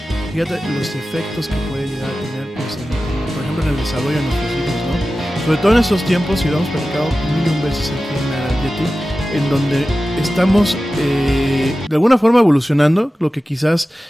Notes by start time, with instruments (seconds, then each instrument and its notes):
Already playing: lead electric guitar D#4 D#5
0.10 picked electric bass G#1, distorted electric guitar G#2 D#3 G#3, kick, open hi-hat
0.28 picked electric bass G#1
0.46 picked electric bass G#1, lead electric guitar F#4 F#5, open hi-hat
0.63 picked electric bass F#2, distorted electric guitar G#2 D#3 G#3, lead electric guitar G#4 G#5
0.81 picked electric bass G#2, snare, open hi-hat
1.15 distorted electric guitar G#2 D#3 G#3, picked electric bass G#2, open hi-hat
1.34 picked electric bass D#2
1.50 picked electric bass G#1, distorted electric guitar G#2 D#3 G#3, kick, open hi-hat
1.68 picked electric bass G#1
1.87 picked electric bass G#1, open hi-hat
2.03 picked electric bass F#2, distorted electric guitar G#2 D#3 G#3
2.21 picked electric bass G#2, snare
2.56 distorted electric guitar G#2 D#3 G#3, picked electric bass G#2, snare
2.73 picked electric bass D#2, snare
2.90 picked electric bass G#1, distorted electric guitar G#2 D#3 G#3, kick, crash
3.08 picked electric bass G#1, distorted electric guitar G#2 D#3 G#3, kick
3.26 picked electric bass G#1, distorted electric guitar G#2 D#3 G#3, snare, open hi-hat
3.43 picked electric bass G#1, distorted electric guitar G#2 D#3 G#3
3.61 picked electric bass G#1, distorted electric guitar G#2 D#3 G#3, kick, open hi-hat
3.78 picked electric bass G#1, distorted electric guitar G#2 D#3 G#3, lead electric guitar D#4 D#5, kick
3.96 picked electric bass G#1, distorted electric guitar G#2 D#3 G#3, snare, open hi-hat
4.14 picked electric bass C2, distorted electric guitar G#2 D#3 G#3, snare
4.30 picked electric bass A#1, distorted electric guitar A#2 F3 A#3, lead electric guitar F4 F5, kick, crash
4.49 lead electric guitar F4 F5, crash
4.66 picked electric bass A#1, lead electric guitar F4 F5, snare, crash
4.84 picked electric bass A#1, crash
4.93 kick
5.01 picked electric bass A#1, lead electric guitar D#4 D#5, kick, crash
5.18 picked electric bass F2, distorted electric guitar A#2 F3 A#3, lead electric guitar C#4 C#5, crash
5.35 picked electric bass A#1, distorted electric guitar A#2 F3 A#3, snare, crash
5.54 picked electric bass A#1, lead electric guitar F#4 F#5, crash
5.70 picked electric bass F#1, distorted electric guitar F#2 C#3 F#3, kick, crash
5.88 picked electric bass F#1, lead electric guitar D#4 D#5, crash
6.06 picked electric bass F#1, snare, crash
6.23 picked electric bass F#1, lead electric guitar C#4 C#5, crash
6.32 kick
6.41 picked electric bass F#1, lead electric guitar F4 F5, kick, crash
6.57 picked electric bass F#1, distorted electric guitar F#2 C#3 F#3, lead electric guitar D#4 D#5, crash
6.74 picked electric bass D#2, distorted electric guitar F#2 C#3 F#3, snare, crash
6.94 lead electric guitar F4 F5, crash
7.10 picked electric bass C#2, distorted electric guitar C#3 G#3 C#4, kick, crash
7.29 crash
7.45 picked electric bass C#2, lead electric guitar F4 F5, snare, crash
7.63 picked electric bass C#2, crash
7.71 kick
7.79 picked electric bass C#2, lead electric guitar D#4 D#5, kick, crash
7.97 picked electric bass G#2, distorted electric guitar C#3 G#3 C#4, lead electric guitar C#4 C#5, crash
8.13 picked electric bass C#2, distorted electric guitar C#3 G#3 C#4, snare, crash
8.32 picked electric bass F#1, lead electric guitar F#4 F#5, crash
8.48 picked electric bass G#1, distorted electric guitar G#2 D#3 G#3, lead electric guitar F#4 F#5, kick, crash
8.67 picked electric bass G#1, lead electric guitar F4 F5, crash
8.84 picked electric bass G#1, snare, crash
9.01 picked electric bass G#1, lead electric guitar D#4 D#5, crash
9.10 kick
9.19 picked electric bass G#1, lead electric guitar G#4 G#5, kick, snare
9.35 picked electric bass G#1, distorted electric guitar G#2 D#3 G#3, lead electric guitar D#4 D#5, snare
9.52 picked electric bass G#1, distorted electric guitar G#2 D#3 G#3, snare
9.72 snare
9.87 picked electric bass A#1, distorted electric guitar A#2 F3 A#3, lead electric guitar F4 F5, kick, crash
10.06 crash
10.23 picked electric bass A#1, lead electric guitar F4 F5, snare, crash
10.40 picked electric bass A#1, crash
10.50 kick
10.57 picked electric bass A#1, lead electric guitar D#4 D#5, kick, crash
10.74 picked electric bass F2, distorted electric guitar A#2 F3 A#3, lead electric guitar C#4 C#5, crash
10.92 picked electric bass A#1, distorted electric guitar A#2 F3 A#3, snare, crash
11.10 picked electric bass A#1, lead electric guitar F#4 F#5, crash
11.26 picked electric bass F#1, distorted electric guitar F#2 C#3 F#3, lead electric guitar F4 F5, kick, crash
11.45 picked electric bass F#1, lead electric guitar D#4 D#5, crash
11.63 picked electric bass F#1, snare, crash
11.80 picked electric bass F#1, lead electric guitar C#4 C#5, crash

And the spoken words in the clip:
fíjate los efectos que puede llegar a tener, pues, en, por ejemplo, en el desarrollo de nuestros hijos, ¿no? Sobre todo en estos tiempos, y lo hemos platicado mil y un veces aquí en la era del Yeti, en donde estamos eh, de alguna forma evolucionando lo que quizás